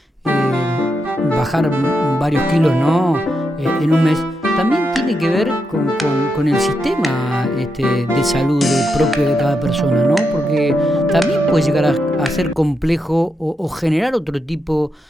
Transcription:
0.26 0.51 F3 medium
0.26 0.47 G3 medium
0.26 0.52 A3 medium
0.26 0.52 D4 medium
0.26 0.46 G4 medium
0.52 0.90 F3 medium
0.52 0.89 F4 medium
0.78 0.97 F3 medium
0.78 0.97 A3 medium
0.78 0.98 D4 medium
1.04 1.15 G3 medium
1.04 1.15 G4 medium
1.17 1.36 F3 medium
1.17 1.37 A3 medium
1.17 1.37 D4 medium
1.31 1.41 A3 medium
1.31 1.41 A4 medium
1.56 1.69 F3 medium
1.56 1.69 A3 medium
1.56 1.69 D4 medium
1.70 1.80 A3 medium
1.70 1.80 A4 medium
1.83 2.08 F3 medium
1.83 2.08 A3 medium
1.83 2.20 A3 medium
1.83 2.08 D4 medium
1.83 2.20 A4 medium
2.35 2.60 E3 medium
2.35 2.56 G3 medium
2.35 2.60 C4 medium
2.35 2.60 D4 medium
2.35 2.55 G4 medium
2.61 2.98 E3 medium
2.61 2.98 E4 medium
2.87 3.06 E3 medium
2.87 3.06 C4 medium
2.87 3.06 E4 medium
3.13 3.24 G3 medium
3.13 3.23 G4 medium
3.26 3.45 E3 medium
3.26 3.45 C4 medium
3.26 3.45 D4 medium
3.65 3.78 E3 medium
3.65 3.76 G3 medium
3.65 3.78 C4 medium
3.65 3.78 E4 medium
3.65 3.75 G4 medium
3.91 4.17 E3 medium
3.91 4.29 E3 medium
3.91 4.17 C4 medium
3.91 4.28 E4 medium
3.91 4.17 E4 medium
4.43 4.69 G3 medium
4.43 4.64 G3 medium
4.43 4.69 A3 medium
4.43 4.69 F4 medium
4.43 4.64 G4 medium
4.70 5.07 F3 medium
4.70 5.07 F4 medium
4.95 5.15 G3 medium
4.95 5.15 A3 medium
4.95 5.15 F4 medium
4.95 finger snap loud
5.22 5.32 G3 medium
5.22 5.32 G4 medium
5.35 5.54 G3 medium
5.35 5.54 A3 medium
5.35 5.54 F4 medium
5.48 5.59 A3 medium
5.48 5.58 A4 medium
5.74 5.87 G3 medium
5.74 5.87 A3 medium
5.74 5.87 F4 medium
5.87 5.98 A3 medium
5.87 5.97 A4 medium
6.00 6.25 G3 medium
6.00 6.26 A3 medium
6.00 6.37 A3 medium
6.00 6.26 G4 medium
6.00 6.37 A4 medium
6.00 finger snap loud
6.52 6.78 G3 medium
6.52 6.73 G3 medium
6.52 6.78 A#3 medium
6.52 6.78 F4 medium
6.52 6.72 G4 medium
6.78 7.16 F3 medium
6.78 7.15 F4 medium
7.04 7.23 G3 medium
7.04 7.24 A#3 medium
7.04 7.24 F4 medium
7.04 finger snap loud
7.31 7.41 G3 medium
7.31 7.41 G4 medium
7.43 7.63 G3 medium
7.43 7.63 A#3 medium
7.43 7.63 F4 medium
7.83 7.95 G3 medium
7.83 7.93 G3 medium
7.83 7.96 A#3 medium
7.83 7.96 F4 medium
7.83 7.93 G4 medium
8.09 8.46 F3 medium
8.09 8.34 G3 medium
8.09 8.34 A#3 medium
8.09 8.34 F4 medium
8.09 8.46 F4 medium
8.61 12.53 D3 medium
8.61 8.71 F3 medium
8.61 10.68 F3 medium
8.61 8.80 A3 medium
8.61 10.68 A3 medium
8.61 8.80 D4 medium
8.61 10.68 D4 medium
8.61 8.80 F4 medium
8.61 9.15 F5 loud
8.61 crash medium
8.74 8.84 F3 medium
8.87 8.97 A3 medium
9.00 9.44 A3 medium
9.00 9.44 D4 medium
9.00 9.45 E4 medium
9.00 9.10 A4 medium
9.13 9.65 D5 loud
9.13 9.23 F5 medium
9.13 finger snap loud
9.26 9.36 F5 medium
9.39 9.49 F5 medium
9.65 9.75 F3 medium
9.65 10.66 D5 loud
9.79 9.88 F3 medium
9.91 10.29 A3 medium
9.91 10.29 D4 medium
9.91 10.30 F4 medium
10.05 10.14 A4 medium
10.17 10.27 F5 medium
10.17 finger snap loud
10.44 10.53 F3 medium
10.57 10.66 A4 loud
10.69 12.53 E2 medium
10.69 11.08 E3 medium
10.69 10.80 E3 medium
10.69 12.53 G3 medium
10.69 11.08 C4 medium
10.69 12.53 C4 medium
10.69 11.08 D4 medium
10.69 12.53 E4 medium
10.69 11.08 E4 medium
10.69 11.76 D5 loud
10.83 10.93 E3 medium
10.96 11.06 C4 medium
11.09 11.19 G4 medium
11.22 11.32 E5 medium
11.22 finger snap loud
11.35 11.45 E5 medium
11.48 11.67 E3 medium
11.48 11.67 C4 medium
11.48 11.67 D4 medium
11.48 11.67 G4 medium
11.48 11.58 E5 medium
11.74 11.84 E3 medium
11.74 12.52 C5 medium
11.87 12.31 E3 medium
11.87 11.97 E3 medium
11.87 12.31 C4 medium
11.87 12.32 D4 medium
11.87 12.32 E4 medium
12.13 12.23 G4 medium
12.26 12.36 E5 loud
12.26 finger snap loud

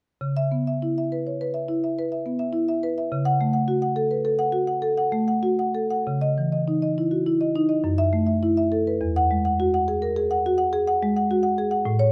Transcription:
0.21 3.06 C#3 soft
0.37 0.61 E5 soft
0.52 0.76 B3 soft
0.67 0.91 E5 soft
0.82 1.06 E4 soft
0.98 1.21 E5 soft
1.12 1.35 B4 soft
1.27 1.41 C#5 soft
1.41 1.64 B4 soft
1.54 1.77 E5 soft
1.68 1.92 E4 soft
1.84 2.06 E5 soft
1.99 2.21 B4 soft
2.12 2.34 E5 soft
2.26 2.48 B3 soft
2.39 2.62 E5 soft
2.53 2.76 E4 soft
2.69 2.91 E5 soft
2.83 3.06 B4 soft
2.98 3.12 E5 soft
3.12 6.03 C#3 soft
3.25 3.48 F#5 medium
3.41 3.63 A3 soft
3.53 3.77 F#5 soft
3.68 3.91 F#4 soft
3.82 4.05 F#5 soft
3.96 4.19 A4 soft
4.11 4.25 B4 soft
4.25 4.48 A4 soft
4.39 4.62 F#5 medium
4.52 4.77 F#4 soft
4.67 4.92 F#5 soft
4.82 5.07 A4 soft
4.97 5.22 F#5 soft
5.12 5.38 A3 soft
5.28 5.53 F#5 soft
5.43 5.69 F#4 soft
5.59 5.85 F#5 soft
5.75 6.00 A4 soft
5.90 6.06 F#5 soft
6.07 7.80 C#3 soft
6.21 6.46 D#5 medium
6.38 6.62 E3 soft
6.52 6.76 D#5 soft
6.68 6.91 D#4 soft
6.82 7.05 D#5 soft
6.98 7.20 E4 soft
7.11 7.26 F#4 soft
7.26 7.49 E4 soft
7.41 7.64 D#5 soft
7.56 7.78 D#4 soft
7.69 7.84 D#5 soft
7.84 8.96 F#2 medium
7.98 8.22 E5 medium
8.13 8.36 A3 soft
8.27 8.50 E5 soft
8.43 8.66 E4 soft
8.57 8.80 E5 soft
8.72 8.94 A4 soft
8.87 9.01 B4 soft
9.01 11.82 E2 medium
9.16 9.38 F#5 medium
9.31 9.53 G#3 soft
9.45 9.67 F#5 soft
9.60 9.81 F#4 soft
9.74 9.96 F#5 soft
9.88 10.10 G#4 soft
10.02 10.16 A#4 soft
10.16 10.39 G#4 medium
10.31 10.53 F#5 medium
10.46 10.68 F#4 soft
10.58 10.81 F#5 soft
10.73 10.95 G#4 medium
10.87 11.10 F#5 medium
11.03 11.24 G#3 medium
11.17 11.38 F#5 soft
11.31 11.53 F#4 medium
11.43 11.65 F#5 soft
11.58 11.80 G#4 medium
11.71 11.85 F#5 soft
11.85 12.11 A2 medium
11.99 12.11 C#5 medium

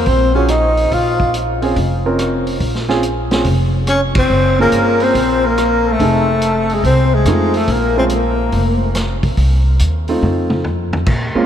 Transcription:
0.06 0.87 A#1 medium
0.06 0.34 C4 medium
0.06 0.34 C5 medium
0.06 kick soft
0.06 open hi-hat soft
0.35 0.51 C#4 medium
0.35 0.48 C#4 medium
0.35 0.48 F4 medium
0.35 0.48 F#4 medium
0.35 0.48 G#4 medium
0.35 0.51 C#5 medium
0.48 0.95 D#4 medium
0.48 0.94 D#5 medium
0.48 cross-stick medium
0.48 closed hi-hat medium
0.77 open hi-hat soft
0.92 1.72 A#1 medium
0.92 1.35 F4 medium
0.92 1.35 F5 medium
0.92 kick soft
0.92 open hi-hat soft
1.20 kick soft
1.34 closed hi-hat medium
1.62 1.75 C4 medium
1.62 1.75 C#4 medium
1.62 1.75 F4 medium
1.62 1.75 G#4 medium
1.62 open hi-hat soft
1.76 2.57 F1 medium
1.76 kick soft
1.76 open hi-hat soft
2.06 2.59 C4 medium
2.06 2.59 C#4 medium
2.06 2.59 F4 medium
2.06 2.59 A#4 medium
2.19 cross-stick medium
2.19 closed hi-hat medium
2.47 open hi-hat soft
2.60 3.41 A#1 medium
2.60 kick soft
2.60 open hi-hat soft
2.75 snare soft
2.89 3.02 C4 medium
2.89 3.02 C#4 medium
2.89 3.02 F4 medium
2.89 3.02 G#4 medium
2.89 snare soft
3.03 closed hi-hat medium
3.31 3.44 C4 medium
3.31 3.44 C#4 medium
3.31 3.45 F4 medium
3.31 3.44 G#4 medium
3.31 snare medium
3.31 open hi-hat soft
3.44 4.26 F1 medium
3.44 kick soft
3.44 open hi-hat soft
3.87 4.01 C#4 medium
3.87 4.01 C#5 medium
3.87 cross-stick medium
3.87 closed hi-hat medium
4.15 4.57 C4 medium
4.15 4.56 C5 medium
4.15 kick medium
4.15 ride medium
4.30 4.69 F#1 medium
4.59 5.12 A#3 medium
4.59 5.05 A#3 medium
4.59 5.13 C#4 medium
4.59 5.13 F4 medium
4.59 5.13 G#4 medium
4.59 5.04 A#4 medium
4.72 5.12 G1 medium
4.72 closed hi-hat medium
5.00 5.48 C4 medium
5.00 5.47 C5 medium
5.00 open hi-hat soft
5.14 5.95 A#1 medium
5.14 kick soft
5.14 open hi-hat soft
5.45 5.94 A#3 medium
5.45 5.89 A#4 medium
5.58 cross-stick medium
5.58 closed hi-hat soft
5.87 6.74 A4 medium
5.92 6.76 A3 medium
5.99 6.80 F1 medium
5.99 6.25 A3 medium
5.99 6.25 C4 soft
5.99 6.25 D#4 medium
5.99 6.25 G#4 medium
5.99 kick soft
5.99 open hi-hat soft
6.42 closed hi-hat medium
6.70 6.85 G#4 medium
6.70 open hi-hat soft
6.74 6.85 G#3 medium
6.84 7.23 C2 medium
6.84 7.16 C4 medium
6.84 7.16 C5 medium
6.84 kick soft
6.84 open hi-hat soft
7.14 7.59 G#3 medium
7.14 7.58 G#4 medium
7.25 7.65 F2 medium
7.25 7.52 A3 medium
7.25 7.52 C4 medium
7.25 7.52 D#4 medium
7.25 7.52 F4 medium
7.25 cross-stick medium
7.25 closed hi-hat medium
7.54 7.73 A3 medium
7.54 7.72 A4 medium
7.54 open hi-hat soft
7.68 8.49 A#1 medium
7.68 7.98 A#3 medium
7.68 7.97 A#4 medium
7.68 kick soft
7.68 open hi-hat soft
7.97 8.10 G#3 medium
7.97 8.10 C4 medium
7.97 8.05 C4 medium
7.97 8.10 C#4 medium
7.97 8.10 F4 medium
7.97 8.04 C5 medium
8.09 8.78 A#4 medium
8.09 closed hi-hat soft
8.14 8.79 A#3 medium
8.52 9.19 F1 medium
8.52 kick soft
8.52 open hi-hat soft
8.95 cross-stick medium
8.95 snare soft
8.95 closed hi-hat medium
9.23 9.37 B1 medium
9.23 kick medium
9.23 open hi-hat soft
9.37 9.77 C2 medium
9.37 kick soft
9.37 open hi-hat soft
9.79 10.20 D#2 medium
9.79 closed hi-hat medium
10.08 10.62 A3 medium
10.08 10.62 C4 medium
10.08 10.62 D#4 medium
10.08 10.62 F4 medium
10.08 open hi-hat soft
10.22 11.03 F2 medium
10.22 mid tom soft
10.50 mid tom medium
10.64 floor tom medium
10.93 floor tom medium
11.06 11.33 A#2 medium
11.06 kick medium
11.06 crash medium
11.35 11.46 G#3 medium
11.35 11.46 A#3 medium
11.35 11.46 C4 medium
11.35 11.46 C#4 medium
11.35 11.46 F4 medium
11.35 muted upright bass stroke soft

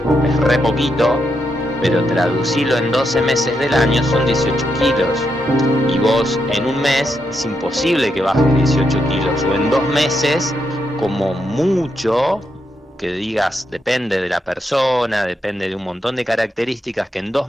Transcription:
0.04 3.70 C2 medium
0.04 3.71 C3 soft
0.04 3.72 D#3 medium
0.04 8.31 A#3 medium
0.04 8.31 C4 medium
0.04 3.73 D4 soft
0.04 8.31 A#4 medium
0.09 3.13 A#4 medium
0.43 0.94 C5 medium
1.01 1.56 C5 medium
1.84 3.72 A#2 soft
1.84 3.73 F3 soft
1.84 3.73 D#4 soft
1.84 3.74 C5 soft
3.15 3.74 A#4 medium
3.71 8.32 C2 soft
3.71 5.45 C3 soft
3.71 8.34 D#3 soft
3.71 8.37 A#3 soft
3.75 8.36 A#4 medium
4.13 4.74 C5 medium
4.81 5.23 C5 medium
5.47 8.33 C3 soft
5.47 8.36 D3 soft
5.47 8.36 C4 soft
5.47 8.37 G4 soft
6.50 7.36 D#5 soft
7.05 8.10 D5 soft
7.77 8.71 C5 soft
8.34 12.36 C2 medium
8.34 12.38 C3 medium
8.34 12.38 D#3 medium
8.34 12.36 D#3 medium
8.34 12.36 C4 medium
8.34 12.34 D4 medium
8.34 12.39 D4 medium
8.34 12.34 A#4 medium
8.34 12.40 A#4 medium

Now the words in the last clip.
es re poquito, pero traducirlo en 12 meses del año son 18 kilos. Y vos en un mes es imposible que bajes 18 kilos, o en dos meses, como mucho, que digas depende de la persona, depende de un montón de características, que en dos